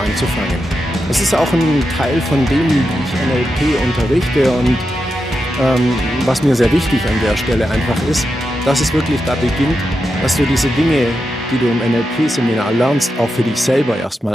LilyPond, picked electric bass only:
\new Staff \with { instrumentName = "Picked electric bass" } { \clef bass \time 4/4 \key b \minor \tempo 4 = 137 e,,8 b,,8 e,,8 e,,8 e,,8 b,,4. | e,,4. g,,8 fis,,4 e,,8 b,,8 | b,,8 fis,8 b,,8 b,,8 b,,8 fis,4. | b,,4. d,8 r4 e,8 g,8 |
e,,8 b,,8 e,,8 e,,8 e,,8 b,,4. | e,,4. g,,8 fis,,4 e,,8 b,,8 | b,,1~ | b,,1 | }